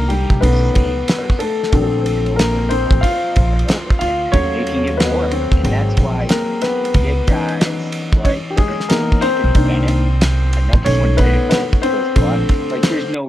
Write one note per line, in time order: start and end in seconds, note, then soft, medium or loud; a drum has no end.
0.00 0.27 C2 medium
0.00 0.38 D#3 medium
0.00 0.39 D4 medium
0.08 0.40 G3 medium
0.08 0.39 G4 medium
0.08 ride medium
0.30 0.39 C2 medium
0.30 kick loud
0.41 0.67 B1 loud
0.41 0.89 D#3 soft
0.41 0.89 A3 soft
0.41 1.36 B3 medium
0.41 0.89 C#4 soft
0.41 1.42 B4 medium
0.41 ride medium
0.75 1.00 C#2 medium
0.75 kick medium
0.75 ride medium
1.08 snare loud
1.08 hi-hat pedal medium
1.08 ride medium
1.30 kick medium
1.39 2.35 A3 medium
1.39 2.40 A4 medium
1.39 ride medium
1.63 snare soft
1.72 2.88 A#1 medium
1.72 2.66 D3 medium
1.72 2.67 F3 medium
1.72 2.67 C4 medium
1.72 kick loud
1.72 ride medium
2.06 ride medium
2.26 ride soft
2.36 2.68 A#3 medium
2.36 2.71 A#4 medium
2.36 snare loud
2.36 hi-hat pedal soft
2.36 ride medium
2.69 3.01 C4 medium
2.69 3.03 C5 medium
2.69 ride medium
2.91 3.00 A1 medium
2.91 kick loud
2.91 ride soft
3.01 3.97 F4 medium
3.01 3.97 F5 medium
3.01 kick medium
3.01 ride medium
3.36 3.61 A#1 medium
3.36 kick medium
3.36 ride medium
3.59 ride soft
3.68 snare loud
3.68 hi-hat pedal soft
3.68 ride medium
3.90 kick loud
3.99 4.26 D2 medium
3.99 4.32 F4 medium
3.99 4.30 F5 medium
3.99 ride medium
4.32 5.49 D#2 loud
4.32 5.60 F#3 medium
4.32 5.60 A3 medium
4.32 4.95 C#4 medium
4.32 5.00 C#5 loud
4.32 kick medium
4.32 ride medium
4.67 ride medium
4.87 ride soft
4.97 5.30 B3 medium
4.97 5.28 B4 medium
4.97 snare loud
4.97 hi-hat pedal medium
4.97 ride medium
5.30 5.63 C4 medium
5.30 6.57 C5 medium
5.30 ride medium
5.52 5.61 D#2 medium
5.52 kick loud
5.52 ride soft
5.63 5.89 G#1 loud
5.63 6.90 F#3 medium
5.63 6.91 G#3 soft
5.63 6.91 C4 medium
5.63 ride medium
5.97 6.22 A#1 medium
5.97 kick medium
5.97 ride medium
6.29 6.60 A#3 medium
6.29 6.60 A#4 medium
6.29 snare loud
6.29 hi-hat pedal soft
6.29 ride medium
6.61 8.22 B3 medium
6.61 8.30 B4 medium
6.61 snare soft
6.61 ride medium
6.85 ride soft
6.94 7.19 C#2 loud
6.94 kick loud
6.94 ride medium
7.27 8.88 E3 medium
7.27 8.24 C#4 soft
7.27 8.89 D#4 medium
7.27 kick medium
7.27 ride medium
7.48 ride soft
7.61 snare loud
7.61 hi-hat pedal soft
7.61 ride medium
7.92 ride medium
8.13 kick loud
8.24 8.32 C#4 medium
8.24 8.30 C#5 medium
8.24 kick medium
8.24 ride medium
8.50 8.56 G4 medium
8.57 8.88 G#3 medium
8.57 8.91 G#4 medium
8.57 kick medium
8.57 ride medium
8.80 snare soft
8.89 9.19 E3 soft
8.89 9.21 A#3 medium
8.89 9.19 B3 soft
8.89 9.20 D#4 medium
8.89 9.23 A#4 medium
8.89 snare loud
8.89 hi-hat pedal soft
8.89 ride medium
9.12 kick medium
9.21 10.82 C4 medium
9.21 10.81 C5 loud
9.21 ride medium
9.44 9.53 B1 medium
9.54 10.70 C2 medium
9.54 10.02 D#3 medium
9.54 10.02 A#3 medium
9.54 10.03 D4 medium
9.54 kick medium
9.54 ride medium
9.88 ride medium
10.21 snare loud
10.21 hi-hat pedal medium
10.21 ride medium
10.53 ride medium
10.73 10.82 A1 medium
10.73 kick loud
10.85 11.35 B1 loud
10.85 11.79 D#3 medium
10.85 11.80 A3 soft
10.85 11.16 C#4 medium
10.85 11.19 C#5 medium
10.85 ride medium
11.17 11.49 B3 medium
11.17 11.48 B4 medium
11.17 kick medium
11.17 ride medium
11.49 11.59 B3 medium
11.49 11.57 B4 medium
11.49 snare loud
11.49 hi-hat pedal soft
11.49 ride medium
11.73 kick medium
11.82 12.15 C4 medium
11.82 13.14 C5 medium
11.82 ride medium
12.15 12.41 A#1 loud
12.15 13.14 D3 medium
12.15 13.14 A3 medium
12.15 13.14 C4 medium
12.15 kick medium
12.15 ride medium
12.49 kick medium
12.49 ride medium
12.70 ride soft
12.83 snare loud
12.83 hi-hat pedal medium
12.83 ride medium